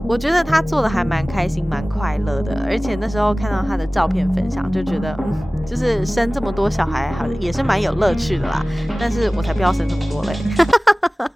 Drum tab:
HH |x-x-x-x-x-x-x-x-|x-x-x-xxx-o-x-x-|x-x-x-x-x-x---x-|x-x-x-xxx-o-x-x-|
SH |-xx--xxx-xx--xxx|-xxxxxxxx-xx-xx-|xxxx-xxxxxxxxxxx|xxxxxxxxxxxxxxxx|
SD |---o-------o---o|---------o-----o|---o-------o--o-|---------o-----o|

HH |x-x-x-x-x-x-x-x-|x-x-x-x-xx-xx-x-|
SH |xxxxxxxxxxxxxxxx|xxxxxxxxxxxxxxxx|
SD |---o-------o---o|----------------|